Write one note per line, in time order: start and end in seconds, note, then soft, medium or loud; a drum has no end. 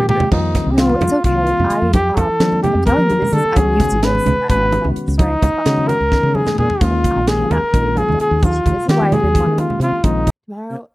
0.00 0.16 A#2 medium
0.00 0.26 D#3 medium
0.00 0.26 G#3 medium
0.00 0.26 A#3 medium
0.00 0.26 C4 medium
0.00 0.26 F4 medium
0.09 0.31 G4 medium
0.09 mid tom loud
0.09 low conga medium
0.20 floor tom medium
0.20 low conga medium
0.31 0.59 F2 medium
0.31 0.69 D#3 medium
0.31 0.69 G3 medium
0.31 0.69 A#3 medium
0.31 0.69 C4 medium
0.31 0.72 D#4 medium
0.31 0.70 F4 medium
0.31 kick medium
0.31 crash medium
0.31 high conga medium
0.55 kick medium
0.55 snare soft
0.55 closed hi-hat medium
0.55 low conga medium
0.66 0.94 C2 medium
0.71 0.79 G4 medium
0.78 1.10 D#3 medium
0.78 1.10 G3 medium
0.78 1.10 A#3 medium
0.78 1.10 C4 medium
0.78 1.24 F4 medium
0.78 1.10 F4 medium
0.78 snare medium
0.78 closed hi-hat medium
0.89 high conga medium
1.01 1.10 F2 medium
1.01 closed hi-hat medium
1.01 low conga medium
1.13 muted fretless electric bass stroke soft
1.24 1.52 C2 medium
1.24 1.88 D#3 medium
1.24 1.88 G3 medium
1.24 1.88 A#3 medium
1.24 1.88 C4 soft
1.24 1.90 F4 medium
1.24 1.88 F4 medium
1.24 kick medium
1.24 closed hi-hat medium
1.47 closed hi-hat medium
1.59 1.69 F2 medium
1.59 low conga medium
1.70 muted fretless electric bass stroke soft
1.70 closed hi-hat medium
1.82 2.10 F2 medium
1.93 2.18 G4 medium
1.93 kick loud
1.93 closed hi-hat medium
1.93 high conga medium
2.16 2.26 F2 medium
2.16 2.62 A4 medium
2.16 kick medium
2.16 closed hi-hat medium
2.16 low conga medium
2.29 muted fretless electric bass stroke soft
2.40 2.72 D#3 medium
2.40 2.68 F3 medium
2.40 2.72 G3 medium
2.40 2.72 A#3 medium
2.40 2.72 C4 medium
2.40 2.73 D4 medium
2.40 snare medium
2.40 closed hi-hat medium
2.52 high conga medium
2.63 2.85 G4 medium
2.63 closed hi-hat medium
2.63 low conga medium
2.75 2.93 F2 medium
2.86 3.50 D#3 medium
2.86 3.50 G3 soft
2.86 3.50 A#3 soft
2.86 3.50 C4 soft
2.86 3.50 G4 medium
2.86 3.35 A#4 medium
2.86 kick medium
2.86 closed hi-hat medium
2.98 3.17 F3 medium
3.10 closed hi-hat medium
3.10 high conga medium
3.22 low conga medium
3.32 3.42 D3 medium
3.32 3.59 A4 loud
3.32 closed hi-hat medium
3.44 muted fretless electric bass stroke soft
3.56 3.84 C#2 medium
3.56 3.94 D#3 medium
3.56 3.94 G#3 medium
3.56 3.94 B3 medium
3.56 3.94 C#4 medium
3.56 3.94 F#4 medium
3.56 4.05 G#4 medium
3.56 kick medium
3.56 closed hi-hat medium
3.56 high conga medium
3.80 kick medium
3.80 snare soft
3.80 closed hi-hat medium
3.80 low conga medium
3.91 4.19 G#1 medium
4.03 4.35 D#3 medium
4.03 4.35 G#3 medium
4.03 4.35 B3 medium
4.03 4.35 C#4 medium
4.03 4.35 G#4 medium
4.03 4.49 B4 loud
4.03 snare medium
4.03 closed hi-hat medium
4.15 high conga medium
4.26 4.35 C#2 medium
4.26 closed hi-hat medium
4.26 low conga medium
4.49 4.77 G#1 medium
4.49 5.12 D#3 medium
4.49 5.12 G#3 medium
4.49 5.12 B3 medium
4.49 5.13 C#4 medium
4.49 5.13 F#4 medium
4.49 4.89 B4 loud
4.49 kick loud
4.49 closed hi-hat medium
4.72 closed hi-hat medium
4.72 high conga medium
4.84 4.94 C#2 medium
4.84 low conga medium
4.96 muted fretless electric bass stroke soft
4.96 closed hi-hat medium
5.08 5.35 C#2 medium
5.19 5.89 D#4 medium
5.19 kick loud
5.19 closed hi-hat medium
5.19 high conga medium
5.19 low conga soft
5.42 5.51 C#2 medium
5.42 kick medium
5.42 closed hi-hat medium
5.42 low conga medium
5.54 muted fretless electric bass stroke soft
5.65 5.93 C#3 medium
5.65 5.97 D#3 medium
5.65 5.97 G#3 medium
5.65 5.97 B3 medium
5.65 5.97 C#4 medium
5.65 5.97 F#4 medium
5.65 snare medium
5.65 closed hi-hat medium
5.78 high conga medium
5.88 6.37 A#4 loud
5.88 closed hi-hat medium
5.88 low conga medium
6.00 6.19 C#2 medium
6.00 low conga soft
6.12 6.75 D#3 medium
6.12 6.75 G#3 medium
6.12 6.75 B3 soft
6.12 6.75 C#4 soft
6.12 6.75 D#4 medium
6.12 kick medium
6.12 snare soft
6.23 6.41 C#3 medium
6.23 high tom medium
6.35 6.58 G#4 medium
6.35 high conga medium
6.46 snare medium
6.46 low conga medium
6.58 6.68 A#2 medium
6.58 6.83 G#4 medium
6.58 floor tom medium
6.70 muted fretless electric bass stroke soft
6.70 floor tom medium
6.81 7.08 D#2 medium
6.81 7.18 D#3 medium
6.81 7.18 G#3 medium
6.81 7.18 A#3 medium
6.81 7.18 C#4 medium
6.81 7.29 F4 medium
6.81 7.19 F4 medium
6.81 kick loud
6.81 closed hi-hat medium
6.81 splash medium
6.81 high conga medium
7.04 kick medium
7.04 closed hi-hat medium
7.04 low conga medium
7.16 7.43 A#1 medium
7.27 7.59 D#3 medium
7.27 7.59 G#3 medium
7.27 7.59 A#3 medium
7.27 7.59 C#4 medium
7.27 7.59 G4 medium
7.27 7.53 G#4 medium
7.27 snare loud
7.27 closed hi-hat medium
7.39 high conga medium
7.51 7.60 D#2 medium
7.51 7.99 A#4 medium
7.51 closed hi-hat medium
7.51 low conga medium
7.63 muted fretless electric bass stroke soft
7.73 8.01 A#1 medium
7.73 8.36 D#3 medium
7.73 8.36 G#3 medium
7.73 8.36 A#3 medium
7.73 8.37 C#4 soft
7.73 8.36 F4 medium
7.73 kick medium
7.73 closed hi-hat medium
7.97 8.20 G#4 medium
7.97 closed hi-hat soft
7.97 high conga medium
8.09 8.18 D#2 medium
8.09 low conga medium
8.20 8.45 G#4 medium
8.20 muted fretless electric bass stroke soft
8.20 closed hi-hat medium
8.31 8.59 D#2 medium
8.43 8.89 F4 medium
8.43 kick medium
8.43 closed hi-hat medium
8.43 high conga loud
8.66 8.75 D#2 medium
8.66 kick medium
8.66 closed hi-hat medium
8.66 low conga medium
8.88 9.20 D#3 medium
8.88 9.16 D#3 medium
8.88 9.20 G#3 medium
8.88 9.20 A#3 medium
8.88 9.21 C#4 medium
8.88 9.21 F4 medium
8.88 9.14 G4 medium
8.88 snare medium
8.88 closed hi-hat medium
9.01 high conga medium
9.12 9.59 G#4 medium
9.12 closed hi-hat medium
9.12 low conga medium
9.23 9.42 D#2 medium
9.35 9.98 D#3 medium
9.35 9.98 G#3 soft
9.35 9.98 A#3 medium
9.35 9.98 C#4 soft
9.35 9.98 G4 medium
9.35 kick medium
9.35 closed hi-hat medium
9.46 9.65 D#3 medium
9.58 9.80 F4 medium
9.58 closed hi-hat medium
9.58 high conga medium
9.70 low conga medium
9.80 9.89 C3 medium
9.80 10.06 F4 medium
9.80 closed hi-hat medium
9.92 muted fretless electric bass stroke soft
10.03 10.30 A#1 medium
10.03 10.30 D#3 medium
10.03 10.30 G#3 medium
10.03 10.30 A#3 medium
10.03 10.30 C4 medium
10.03 10.30 D#4 medium
10.03 10.30 F4 medium
10.03 kick loud
10.03 closed hi-hat medium
10.03 high conga medium
10.27 kick medium
10.27 closed hi-hat medium
10.27 low conga medium